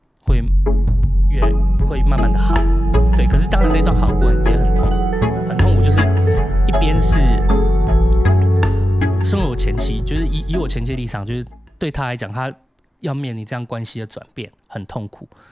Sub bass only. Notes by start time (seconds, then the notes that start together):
0.28 F#1
1.79 F#1
2.93 A1
3.32 F#1
5.59 F#2
6.35 F#1
7.87 A1
8.25 F#2
9.39 F#1
11.29 A1